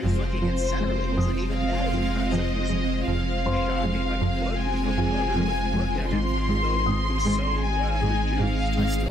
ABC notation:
X:1
M:4/4
L:1/8
Q:1/4=79
K:Fm
V:1 name="Grand piano"
z3 e'4- e'- | e' [cc']4 [Aa]3- | [Aa]2 e'6 |]
V:2 name="Violin section"
c4 f2 e2 | f4 a4 | c'4 a2 f2 |]
V:3 name="Ambient pad"
[A,CFc]8 | [A,CFc]8 | [A,CEA]8 |]
V:4 name="Synth pluck" clef=bass
F, F A, F, z F F, A, | F, F A, F, z F F, A, | A, A C A, z A A, C |]
V:5 name="Cello section" clef=bass
F,, F,, F,, F,, z F,, F,, F,, | F,, F,, F,, F,, z F,, F,, F,, | A,, A,, A,, A,, z A,, A,, A,, |]
V:6 name="Sub bass" clef=bass
F,,,8 | F,,,8 | A,,,8 |]